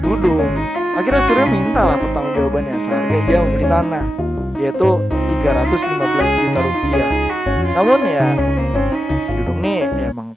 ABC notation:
X:1
M:7/4
L:1/16
Q:1/4=166
K:Abmix
V:1 name="Cello"
A,2 B,2 A,2 E2 F4 G2 F2 D4 C4 C2 B,2 | A,16 z12 | C4 E2 F2 G2 G2 A4 F4 A4 G4 | F6 E2 D2 B,2 C2 D8 z6 |]
V:2 name="Grand piano"
E2 E2 D2 E2 F2 E2 D2 E4 E2 D2 E4 D2- | D2 E2 D2 E2 D2 C2 D2 E2 E2 F4 E2 C4 | E2 E2 D2 E2 F2 E2 D2 E4 E2 D2 E4 D2- | D2 E2 D2 E2 D2 C2 D2 E2 E2 F4 E2 D4 |]
V:3 name="Analog synth bass" clef=bass
A,,,3 E,,2 A,,,2 z4 z A,,,2 z A,, C,,2 z A,,, A,,, z A,,,2 z2 E,, C,,- | C,, z4 z A,,2 A,,, A,,,3 E,,2 z2 A,,, z E,,2 C,,2 z3 A,,3 | D,,3 A,,,2 D,,2 z4 z D,,2 z D, F,,2 z D,, D,, z D,,2 z2 A,,, F,,- | F,, z4 z D,2 D,, D,,3 A,,,2 z2 D,, z A,,,2 F,,2 z3 C,,3 |]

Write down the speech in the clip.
Dudung. Akhirnya Surya minta lah pertanggungjawabannya seharga ia membeli tanah yaitu 315 juta rupiah. Namun ya si Dudung nih emang